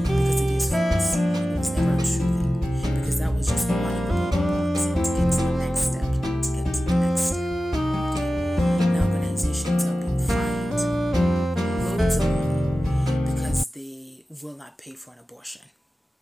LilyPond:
<<
  \new Staff \with { instrumentName = "Tenor saxophone" } { \time 4/4 \key f \major \tempo 4 = 141 g'4. e'4 d'4 c'8~ | c'8 r2. r8 | bes4. f'8 d'4. c'8~ | c'2. r4 |
\key f \mixolydian c'4 f'4 ees'4 d'4 | c'8 bes4. r2 | bes4 d'4 c'4 bes4 | a8 g4. r2 | }
  \new Staff \with { instrumentName = "Nylon-string guitar" } { \time 4/4 \key f \major << { <f bes d'>4. <f bes d'>4 <f bes d'>4. | <f a e'>4 <f a e'>4 r8 <aes des' ees'>4. | <g c' d'>8 <g c' d'>4. <g c' d'>8 r8 <g c' d'>8 <a e' g'>8~ | <a e' g'>8 <a e' g'>2 <a e' g'>4 <aes ees' g'>8~ |
\key f \mixolydian <aes ees' g'>8 r4. <aes ees' g'>8 <aes ees' g'>8 <aes g'>4 | <f bes c'>8 <f bes c'>2 <f bes c'>4. | <g d' f'>2 <g d' f'>8 r8 <g d' f'>4 | <ees a c'>8 <ees a c'>2 <ees a c'>4. | } \\ { c2 g,2 | c2 c4 r4 | bes,2 f2 | f2 c2 |
f2 c2 | g,2 d2 | bes,2 f2 | f,2 c2 | } >> }
  \new Staff \with { instrumentName = "Upright bass" } { \clef bass \time 4/4 \key f \major c,4. g,16 r16 g,8 g,4. | c,4. c,16 r16 c,8 c,8 b,,4 | bes,,4. f,16 r16 f,8 f,4. | f,,4. c,16 r16 c,8 c,4. |
\key f \mixolydian f,4 f,4 c,4. f,8 | g,4 g,4 d,4. c,8 | bes,,4 bes,,4 f,4. bes,,8 | f,,4 f,,4 c,4. f,,8 | }
  \new DrumStaff \with { instrumentName = "Drums" } \drummode { \time 4/4 <hh bd ss>8 hh8 hh8 hh8 <hh bd ss>8 hh8 <hh ss>8 <hh bd>8 | <hh bd>8 <hh ss>8 hh8 hh8 <hh bd>8 <hh ss>8 hh8 <hh bd>8 | <hh bd ss>8 hh8 hh8 hh8 <hh bd ss>8 hh8 <hh ss>8 <hh bd>8 | <hh bd>8 <hh ss>8 hh8 hh8 <hh bd>8 <hh ss>8 hh8 <hh bd>8 |
<hh bd ss>8 hh8 hh8 <hh bd>8 <hh bd ss>8 hh8 <hh ss>8 <hh bd>8 | <hh bd>8 <hh ss>8 hh8 <hh bd>8 <hh bd>8 <hh ss>8 hh8 <hh bd>8 | <hh bd ss>8 hh8 hh8 <hh bd>8 <hh bd ss>8 hh8 <hh ss>8 <hh bd>8 | <hh bd>8 <hh ss>8 hh8 <hh bd>8 <hh bd>8 <hh ss>8 hh8 <hh bd>8 | }
>>